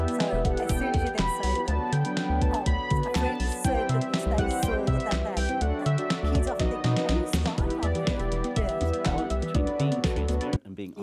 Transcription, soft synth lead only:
0.00 0.47 E5 loud
0.45 0.69 F#5 loud
0.70 1.15 G5 loud
1.19 1.70 B5 loud
1.68 1.94 A5 loud
1.93 2.43 G5 loud
2.42 2.66 A5 loud
2.67 3.12 B5 loud
3.16 3.61 A5 loud
3.65 3.91 G5 loud
3.89 4.38 E5 loud
4.39 4.61 F#5 medium
4.63 4.74 G5 loud
4.87 5.33 E5 loud
5.36 5.63 G5 medium
5.61 5.85 F#5 loud
5.86 6.37 E5 loud
6.35 6.59 D5 medium
6.60 7.30 D#5 medium
7.83 8.58 D5 loud
8.57 9.07 E5 loud
9.06 9.32 F#5 loud
9.30 9.56 E5 loud
9.55 10.06 D5 loud
10.04 10.56 A4 medium

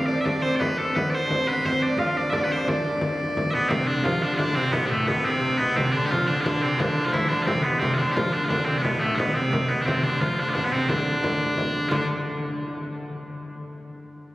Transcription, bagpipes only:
0.06 0.21 D5 medium
0.21 0.25 E5 medium
0.25 0.42 D5 medium
0.42 0.56 C5 medium
0.56 0.60 D5 medium
0.60 0.78 B4 medium
0.78 0.95 A4 medium
0.95 1.10 B4 medium
1.10 1.14 D5 medium
1.14 1.48 C5 medium
1.48 1.66 B4 medium
1.66 1.82 C5 medium
1.82 1.99 D5 medium
1.99 2.17 F5 medium
2.17 2.30 D5 medium
2.30 2.44 D5 medium
2.30 2.34 E5 medium
2.44 2.52 B4 medium
2.52 2.69 C5 medium
2.69 3.51 D5 medium
3.51 3.69 B3 medium
3.51 3.54 E5 medium
3.69 3.87 C4 medium
3.87 4.04 D4 medium
4.04 4.23 F4 medium
4.23 4.34 D4 medium
4.34 4.55 D4 medium
4.34 4.38 F4 medium
4.55 4.72 C4 loud
4.72 4.86 B3 medium
4.86 5.07 A3 medium
4.86 4.90 D4 medium
5.07 5.25 B3 medium
5.25 5.58 C4 medium
5.58 5.76 B3 loud
5.76 5.92 C4 medium
5.92 6.06 D4 medium
6.06 6.11 G4 loud
6.11 6.27 F4 loud
6.27 6.41 D4 medium
6.41 6.62 D4 loud
6.41 6.45 F4 loud
6.62 6.79 C4 loud
6.79 7.05 D4 medium
7.05 7.12 F4 loud
7.12 7.29 E4 medium
7.29 7.43 D4 medium
7.43 7.63 C4 medium
7.43 7.47 F4 medium
7.63 7.79 B3 medium
7.79 7.94 C4 medium
7.94 8.12 D4 medium
7.94 7.98 F4 medium
8.12 8.33 F4 medium
8.12 8.15 G4 medium
8.33 8.45 D4 medium
8.45 8.49 F4 medium
8.49 8.65 D4 medium
8.65 8.78 C4 medium
8.78 8.82 D4 medium
8.82 9.00 B3 medium
9.00 9.15 A3 medium
9.15 9.35 B3 medium
9.15 9.19 D4 medium
9.35 9.69 C4 medium
9.69 9.82 B3 medium
9.82 9.86 D4 medium
9.86 10.03 C4 medium
10.03 10.21 D4 medium
10.21 10.40 F4 medium
10.40 10.49 D4 medium
10.49 10.54 F4 medium
10.54 10.65 D4 medium
10.65 10.72 B3 medium
10.72 10.89 C4 medium
10.89 11.89 D4 medium
11.89 11.93 F4 medium
11.93 12.08 D4 medium

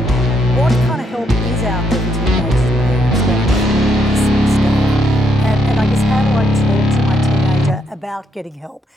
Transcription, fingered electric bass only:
0.09 0.84 B1 medium
1.30 2.23 A1 loud
2.27 2.38 F#2 loud
2.39 2.51 A1 medium
2.51 3.08 B1 medium
3.13 3.29 F#1 loud
3.30 3.46 A1 loud
3.48 7.60 C#1 loud

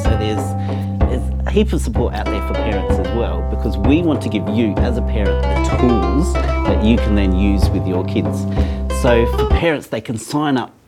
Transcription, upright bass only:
0.06 0.97 G2 medium
1.00 1.91 C2 medium
1.94 2.85 C2 medium
2.89 3.80 C2 medium
3.84 4.75 G2 medium
4.79 5.69 C2 loud
5.73 6.64 C2 medium
6.67 7.58 C2 loud
7.62 8.53 G2 medium
8.57 9.48 C2 medium
9.50 9.59 C2 medium

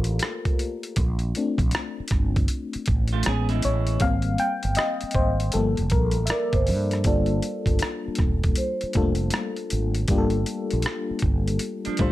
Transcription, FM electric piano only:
0.00 1.58 F4 medium
0.00 0.99 G4 medium
0.00 0.99 A4 medium
0.00 0.98 A#4 medium
1.37 2.46 A3 medium
1.37 2.46 C4 soft
1.37 2.46 D4 medium
3.26 3.80 G#3 medium
3.26 3.80 B3 medium
3.26 3.80 C#4 medium
3.65 3.99 C#5 medium
4.02 4.56 G3 medium
4.02 4.56 A#3 medium
4.02 4.56 C4 medium
4.02 4.41 F5 loud
4.40 4.78 G5 loud
4.77 5.16 D#5 loud
5.15 5.54 C5 medium
5.54 6.63 F3 medium
5.54 6.64 G3 soft
5.54 6.64 A#3 medium
5.54 5.92 A4 medium
5.92 6.25 A#4 medium
6.26 6.30 E5 medium
6.30 7.01 D5 medium
7.05 8.51 G3 medium
7.05 8.52 A#3 medium
7.05 8.52 D4 medium
7.05 8.52 F4 medium
7.05 8.52 A4 medium
8.95 10.05 G3 medium
8.95 9.03 A3 soft
8.95 10.05 D4 medium
8.95 10.05 F4 medium
8.95 10.05 A4 medium
9.02 10.08 A#3 medium
10.09 11.55 G3 medium
10.09 11.55 A#3 medium
10.09 11.56 D4 medium
10.09 11.56 F4 medium
10.09 10.18 G4 medium
10.18 11.60 A4 medium
12.00 12.12 G3 medium
12.00 12.12 A3 medium
12.00 12.12 D4 medium
12.00 12.12 F4 medium
12.00 12.12 C5 medium

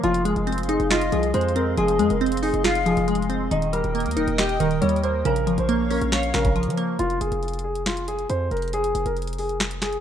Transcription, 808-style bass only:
0.04 0.35 F1 loud
0.36 0.78 F1 loud
0.80 1.11 F1 loud
1.12 1.33 C2 loud
1.34 1.76 F2 loud
1.77 2.01 F1 loud
1.99 2.10 F2 loud
2.10 2.52 F1 loud
2.54 2.95 F1 loud
2.97 3.49 F1 loud
3.51 3.83 D#1 loud
3.84 4.07 D#1 loud
4.06 4.18 D#2 loud
4.17 4.27 D#1 loud
4.27 4.59 D#1 loud
4.60 4.81 D#1 loud
4.82 5.24 D#2 loud
5.25 5.49 A#1 loud
5.47 5.57 G#1 loud
5.58 6.00 A#1 loud
6.01 6.33 A#1 loud
6.34 6.68 A#1 loud
6.67 6.98 F3 loud
6.99 7.20 F1 loud
7.21 7.31 F1 loud
7.32 8.26 F1 loud
8.30 8.50 F2 loud
8.51 8.93 F1 loud
8.95 9.05 F1 loud
9.06 10.00 F1 loud

